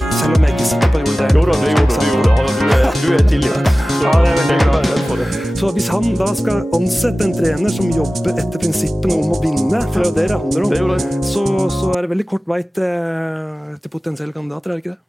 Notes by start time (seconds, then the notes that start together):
Already playing: F#3 C#4 G#4 F5
0.00 D#4 F#4 C#5 F5, closed hi-hat, tambourine
0.11 A#2, open hi-hat, tambourine
0.23 A#2 F4 F#4 C5, closed hi-hat, tambourine
0.35 A#1 F#3 C#4 D#4 F5, kick, closed hi-hat, tambourine
0.47 F4 F#4 C#5, closed hi-hat
0.59 A#2, open hi-hat, tambourine
0.71 A#2 F#3 C#4 D#4 F5, closed hi-hat, tambourine
0.82 A#1 F4 F#4 D#5, kick, clap, closed hi-hat, tambourine
0.95 closed hi-hat, tambourine
1.05 G#2 C4 F#4 G#4 C5 F#5, open hi-hat, tambourine
1.18 G#2 D#4 F#4 G#4 C5, cross-stick, closed hi-hat, tambourine
1.29 G#1, kick, closed hi-hat, tambourine
1.42 closed hi-hat
1.53 G#2 D#4 F#4 G#4 C5, open hi-hat, tambourine
1.65 G#2, muted clean electric guitar stroke, closed hi-hat, tambourine
1.76 G#1, kick, clap, closed hi-hat
1.89 D#4 F#4 G#4 C5, closed hi-hat, tambourine
2.00 G#2, open hi-hat, tambourine
2.13 G#2 F#4 G#4 C5, tambourine
2.24 G#1 D#4 F#4 G#4 C5, kick, closed hi-hat, tambourine
2.36 F#4 G#4 C5, closed hi-hat
2.47 G#2, open hi-hat, tambourine
2.60 G#2 D#4 F#4 G#4 A#4 C5, closed hi-hat, tambourine
2.71 G#1 F#4 G#4 C5, kick, clap, closed hi-hat
2.84 closed hi-hat, tambourine
2.94 C#3 C#4 F4 C5 F5 C6, open hi-hat, tambourine
3.07 C#3 C#4 F4 G#4 C5, cross-stick, closed hi-hat, tambourine
3.18 C#2, kick, closed hi-hat, tambourine
3.31 closed hi-hat, tambourine
3.42 C#3 C#4 F4 G#4 C5, open hi-hat, tambourine
3.54 C#3, muted clean electric guitar stroke, closed hi-hat, tambourine
3.65 C#2, kick, clap, closed hi-hat, tambourine
3.78 C#4 F4 G#4 C5, closed hi-hat, tambourine
3.89 C#3, open hi-hat, tambourine
4.01 C#3 C#4 F4 A#4 C#5, closed hi-hat, tambourine
4.13 C#2 C#4 F4 G#4 C6, kick, closed hi-hat, tambourine
4.25 C#4 F4 A#4, open hi-hat, tambourine
4.37 C#3, open hi-hat, tambourine
4.49 C#3 C#4 F4 G#4 C6, closed hi-hat, tambourine
4.60 C#2 C#4 F4 C#5, kick, clap, closed hi-hat, tambourine
4.73 snare, closed hi-hat, tambourine
4.83 C#3, muted clean electric guitar stroke, snare, open hi-hat, tambourine
4.96 C#3 C#4 G#4 A#4 C5, snare, closed hi-hat, tambourine
5.07 A#1 C#4 G#4 C5 C6, shaker
5.31 A#2 C#4 G#4 A#4 C#5 C6, shaker
5.44 A#2, shaker
5.55 A#1, shaker
5.67 C#4 G#4 A#4 C6, shaker
5.78 A#2, shaker
5.91 A#2, shaker
6.01 A#1 C#4 G#4 A#4 C#5 C6, shaker
6.15 shaker
6.25 A#2, muted clean electric guitar stroke, shaker
6.37 A#2 C#4 G#4 A#4 C5 C6, shaker
6.49 A#1, shaker
6.72 A#2 F#3 F4 F#4 C#5 F5, shaker
6.85 A#2 F#3 D#4 C#5 F5, shaker
6.97 A#1, shaker
7.19 A#2 F#3 C#4 D#4 F4 F#4 C5 F5, shaker
7.33 A#2, shaker
7.44 A#1, shaker
7.56 F#3 C#4 D#4 F5, shaker
7.67 A#2, shaker
7.80 A#2, shaker
7.90 A#1 F#3 D#4 F4 F#4 C#5 F5, shaker
8.04 shaker
8.14 A#2, muted clean electric guitar stroke, shaker
8.27 A#2 F#3 D#4 F4 F#4 G#4 C#5 F5, shaker
8.38 A#1, shaker
8.61 G#2 F#4 G#4 C5 F#5 C6, shaker
8.74 G#2 D#4 F#4 G#4 C5, shaker
8.86 G#1, shaker
9.09 G#2 D#4 F#4 G#4 C5, shaker
9.22 G#2, shaker
9.33 G#1, shaker
9.45 D#4 F#4 G#4 C5, shaker
9.56 G#2, shaker
9.69 G#2, shaker
9.79 G#1 D#4 F#4 G#4 C5, shaker
9.93 shaker
10.04 G#2, shaker
10.16 G#2 D#4 F#4 G#4 C5 D#5, shaker
10.27 G#1, shaker
10.50 C#3 C#4 F4 C5 F5, shaker
10.63 C#3 C#4 F4 G#4 C5, shaker
10.74 C#2, shaker
10.98 C#3 C#4 F4 G#4 A#4 C5, shaker
11.11 C#3, shaker
11.22 C#2, shaker
11.34 C#4 F4 G#4 C5, shaker
11.45 C#3, shaker
11.58 C#3, shaker
11.68 C#2 C#4 F4 G#4 C#5 C6, shaker
11.82 shaker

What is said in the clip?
selv om jeg ikke er sikker på at jeg gjorde det. Jo da, det gjorde du. Gjorde det. Du, er, du er tilgitt. Så, Ja, er du ikke være redd for det. Så hvis han da skal ansette en trener som jobber etter prinsippene om å vinne, for det er jo det det handler om, Det er det. Så, så er det veldig kort vei til, til potensielle kandidater, er det ikke det?